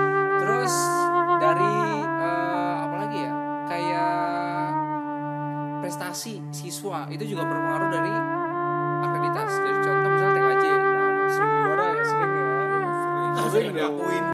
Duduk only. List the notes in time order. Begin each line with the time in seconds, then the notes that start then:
Already playing: G4
0.68 F4
1.84 E4
1.93 D4
2.02 E4
2.54 D4
3.85 D#4
4.21 D4
4.60 D#4
4.96 D4
7.31 E4
8.37 F4
8.45 E4
8.52 F4
9.38 A4
9.49 G4
11.44 A4
11.66 G4
11.82 A4
11.93 A#4
12.09 A4
12.23 G4
12.85 F4
13.94 E4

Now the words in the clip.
Terus dari eh, apa lagi ya? Kayak prestasi siswa itu juga berpengaruh dari akreditas. Jadi contoh misal TKJ. Nah, sering juara ya sering ya. Ya, sering. Sering diakuin.